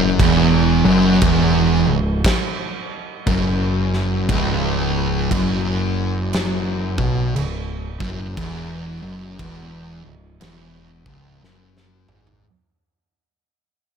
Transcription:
0.00 0.17 F#1 loud
0.00 0.19 F#2 medium
0.19 0.81 E1 medium
0.19 0.84 E2 loud
0.19 kick loud
0.19 crash medium
0.85 1.20 F#1 loud
0.85 1.22 F#2 loud
1.22 1.83 E1 medium
1.22 1.86 E2 loud
1.22 kick loud
1.22 crash medium
1.87 2.22 C#1 medium
1.87 2.17 C#2 medium
2.25 kick loud
2.25 snare loud
2.25 crash medium
3.27 4.25 F#1 loud
3.27 4.28 F#2 loud
3.27 kick loud
3.27 crash medium
3.93 snare soft
4.29 5.28 C#1 loud
4.29 5.30 C#2 loud
4.29 kick loud
4.29 crash medium
5.31 6.95 F#1 medium
5.31 6.97 F#2 medium
5.31 kick loud
5.31 crash medium
6.33 snare loud
6.33 crash medium
6.98 7.33 B1 medium
6.98 7.35 B2 medium
6.98 kick loud
7.36 7.97 C#1 medium
7.36 7.88 C#2 medium
7.36 crash medium
8.00 8.35 F#1 medium
8.00 8.36 F#2 loud
8.00 kick loud
8.00 snare soft
8.37 8.99 E1 medium
8.37 9.01 E2 loud
8.37 kick loud
8.37 crash medium
9.02 9.37 F#1 loud
9.02 9.39 F#2 loud
9.39 10.01 E1 medium
9.39 10.03 E2 medium
9.39 kick loud
9.39 crash medium
10.04 10.39 C#1 medium
10.04 10.34 C#2 medium
10.41 11.03 E1 loud
10.41 11.04 E2 loud
10.41 snare loud
10.41 crash medium
11.06 11.41 C#1 medium
11.06 11.42 C#2 loud
11.06 kick loud
11.43 12.04 F#1 medium
11.43 12.06 F#2 medium
11.43 snare medium
11.77 snare medium
12.08 12.43 G#1 medium
12.08 12.45 G#2 medium
12.08 mid tom medium
12.27 floor tom medium

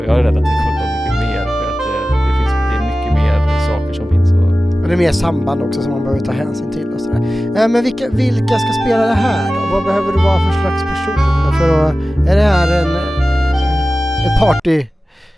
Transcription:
0.08 1.06 D2 medium
0.08 0.42 C#4 medium
0.08 0.43 D#4 medium
0.08 0.42 F#4 medium
0.08 0.42 A#4 medium
0.42 4.08 C4 medium
0.42 4.07 D4 medium
0.42 4.07 F4 medium
0.42 4.07 A4 medium
0.42 0.79 A5 medium
0.77 1.13 G5 medium
1.09 2.06 A#1 medium
1.09 1.43 F5 medium
1.45 1.77 D5 medium
1.79 2.15 C5 medium
2.09 3.07 C2 medium
2.13 2.48 A4 medium
2.47 2.82 G4 medium
2.80 3.11 F4 medium
3.10 4.08 D2 medium
3.14 3.45 D4 medium
3.46 3.77 D4 medium
4.11 5.08 F2 medium
4.11 8.10 A#3 medium
4.11 8.10 D4 medium
4.11 8.09 F4 medium
4.11 8.10 G#4 medium
5.12 6.09 G2 medium
6.12 7.10 G#2 medium
7.13 8.10 A#2 medium
8.12 9.10 A2 medium
8.12 12.12 A#3 medium
8.12 12.12 C#4 medium
8.12 12.12 G4 medium
8.12 12.12 A4 medium
8.48 8.84 A5 medium
8.82 9.14 G5 medium
9.14 10.12 G2 medium
9.14 9.52 G5 medium
9.51 9.82 C#5 medium
9.84 10.15 C#5 medium
10.15 11.12 E2 medium
10.15 10.51 A4 medium
10.50 10.81 G4 medium
10.85 11.16 G4 medium
11.16 12.13 C#2 medium
11.16 11.48 C#4 medium
11.51 11.82 E4 medium
12.16 13.14 D2 medium
12.16 14.60 C4 medium
12.16 14.60 D4 medium
12.16 14.60 F4 medium
12.16 14.60 A4 medium
12.50 12.86 F5 medium
12.85 13.21 D5 medium
13.17 14.14 C2 medium
13.17 13.51 F5 medium
13.53 14.54 G5 medium
14.18 14.60 A1 medium
14.52 14.60 F5 medium

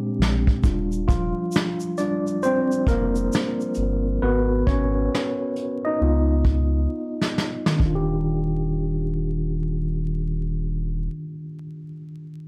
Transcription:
0.00 0.10 A#2 medium
0.00 0.11 G#3 medium
0.00 0.12 C4 medium
0.00 0.13 D4 medium
0.00 0.14 G4 medium
0.18 0.45 A#1 medium
0.18 snare medium
0.47 kick medium
0.64 1.33 D#1 medium
0.64 1.28 G3 medium
0.64 1.28 D4 soft
0.64 1.07 F4 medium
0.64 kick loud
0.64 shaker medium
0.92 shaker soft
1.08 1.95 F3 medium
1.08 1.98 F4 medium
1.08 kick medium
1.08 closed hi-hat medium
1.08 shaker soft
1.52 snare loud
1.52 shaker medium
1.80 shaker soft
1.98 2.39 G3 soft
1.98 2.41 D4 medium
1.98 2.39 F4 soft
1.98 2.44 D5 medium
1.98 closed hi-hat medium
1.98 shaker soft
2.27 shaker soft
2.43 2.86 C4 medium
2.43 2.89 C5 medium
2.43 shaker medium
2.72 shaker soft
2.87 3.29 F1 loud
2.87 4.19 A#3 medium
2.87 4.21 A#4 medium
2.87 kick medium
2.87 closed hi-hat medium
2.87 shaker soft
3.16 shaker soft
3.33 snare medium
3.33 shaker medium
3.61 shaker soft
3.75 4.19 G1 medium
3.75 closed hi-hat medium
3.75 shaker soft
4.22 4.64 G#1 loud
4.22 4.65 B3 medium
4.22 5.53 F#4 medium
4.22 5.52 A#4 medium
4.22 4.64 B4 medium
4.67 5.09 G#1 medium
4.67 5.81 C#4 medium
4.67 5.88 C#5 loud
4.67 kick medium
4.67 closed hi-hat medium
5.15 snare medium
5.56 closed hi-hat medium
5.85 6.01 D#4 medium
5.85 7.31 D#5 medium
6.01 6.43 C#2 medium
6.01 6.65 B3 medium
6.01 6.65 D#4 medium
6.01 6.66 F4 medium
6.45 6.87 C#2 loud
6.45 kick medium
6.45 closed hi-hat medium
7.21 snare medium
7.38 snare medium
7.66 10.95 D#3 medium
7.66 snare medium
7.76 11.08 D#1 medium
7.76 11.04 D4 medium
7.76 kick loud
7.86 11.14 F4 medium
7.95 11.23 G4 medium

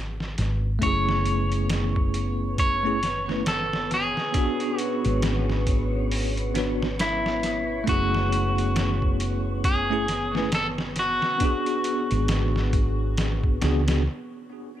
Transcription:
0.00 0.38 G#1 medium
0.20 snare soft
0.38 0.78 G#1 medium
0.38 snare soft
0.38 closed hi-hat medium
0.79 4.12 F#1 loud
0.79 2.77 A3 medium
0.79 14.05 B3 medium
0.79 2.78 C#4 medium
0.79 14.06 C#4 medium
0.79 14.05 B4 medium
0.79 2.58 C#5 loud
0.79 kick medium
0.79 closed hi-hat medium
0.83 2.79 E4 medium
0.83 2.81 G#4 medium
0.83 14.06 C#5 medium
1.09 snare medium
1.26 closed hi-hat medium
1.52 closed hi-hat soft
1.70 snare loud
1.70 closed hi-hat medium
1.96 kick medium
2.14 closed hi-hat medium
2.58 3.48 C#5 loud
2.58 kick loud
2.58 closed hi-hat medium
2.83 2.98 A3 medium
2.83 2.99 C#4 medium
2.83 2.99 E4 medium
2.83 3.00 G#4 medium
3.03 snare soft
3.03 closed hi-hat medium
3.29 3.43 A3 medium
3.29 3.43 C#4 medium
3.29 3.43 E4 medium
3.29 3.44 B4 medium
3.29 snare soft
3.46 3.93 A4 medium
3.46 snare loud
3.46 closed hi-hat medium
3.73 snare medium
3.91 4.80 G#4 medium
3.91 snare soft
3.91 closed hi-hat medium
4.17 snare soft
4.32 6.50 B3 loud
4.32 6.51 D4 medium
4.32 kick loud
4.32 closed hi-hat medium
4.37 6.52 F#4 medium
4.37 6.53 G#4 loud
4.60 closed hi-hat soft
4.79 5.21 F#4 medium
4.79 closed hi-hat medium
5.05 7.85 G#1 loud
5.05 closed hi-hat soft
5.22 snare loud
5.22 closed hi-hat medium
5.50 snare soft
5.67 kick medium
5.67 closed hi-hat medium
6.12 open hi-hat medium
6.37 closed hi-hat soft
6.54 6.85 B3 medium
6.54 6.86 D4 medium
6.54 6.86 F#4 medium
6.54 6.87 B4 medium
6.54 snare soft
6.54 closed hi-hat medium
6.83 snare medium
6.99 7.85 E4 medium
6.99 snare loud
6.99 closed hi-hat medium
7.26 snare medium
7.43 snare soft
7.43 closed hi-hat medium
7.84 11.18 F#1 loud
7.84 9.82 A3 medium
7.84 9.84 C#4 medium
7.84 kick loud
7.84 closed hi-hat medium
7.89 9.85 E4 medium
7.89 9.64 F#4 loud
7.89 9.86 G#4 loud
8.14 snare medium
8.32 closed hi-hat medium
8.58 closed hi-hat soft
8.76 snare loud
8.76 closed hi-hat medium
9.02 kick medium
9.20 closed hi-hat medium
9.64 10.54 G#4 loud
9.64 kick loud
9.64 closed hi-hat medium
9.90 10.04 A3 medium
9.90 10.05 C#4 medium
9.90 10.05 E4 medium
9.90 10.06 G#4 loud
10.08 snare soft
10.08 closed hi-hat medium
10.34 10.48 A3 medium
10.34 10.49 C#4 medium
10.34 10.49 E4 medium
10.34 10.50 B4 medium
10.34 snare soft
10.52 10.66 A4 loud
10.52 snare loud
10.52 closed hi-hat medium
10.78 snare medium
10.96 14.03 F#4 medium
10.96 snare soft
10.96 closed hi-hat medium
11.22 snare soft
11.38 13.56 B3 loud
11.38 13.57 D4 medium
11.38 kick loud
11.38 closed hi-hat medium
11.43 13.58 F#4 medium
11.43 13.59 G#4 loud
11.66 closed hi-hat soft
11.84 closed hi-hat medium
12.11 13.62 G#1 medium
12.11 closed hi-hat soft
12.28 snare loud
12.28 closed hi-hat medium
12.56 snare soft
12.73 kick loud
12.73 closed hi-hat medium
13.18 snare loud
13.18 closed hi-hat medium
13.44 kick medium
13.61 14.06 C#2 medium
13.61 13.82 B3 medium
13.61 13.82 D4 medium
13.61 13.83 F#4 medium
13.61 13.83 G#4 loud
13.61 snare loud
13.61 closed hi-hat medium
13.87 14.01 B3 medium
13.87 14.02 D4 medium
13.87 14.02 F#4 medium
13.87 14.03 G#4 medium
13.87 snare loud
13.87 closed hi-hat medium

